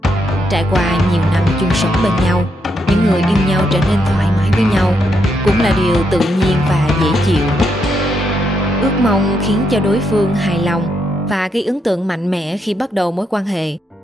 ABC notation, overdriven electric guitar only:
X:1
M:4/4
L:1/8
Q:1/4=127
K:Gmix
V:1 name="Overdriven electric guitar" clef=bass
G,,3 A,, G,,2 C, A,,- | A,, G,, z2 F,2 D,2 | G,,3 A,, G,,2 C, A,,- | A,, G,, z D,2 E, G,, D, |
[G,,D,G,B,D] [G,,D,G,B,D]6- [G,,D,G,B,D]- | [G,,D,G,B,D]8 |]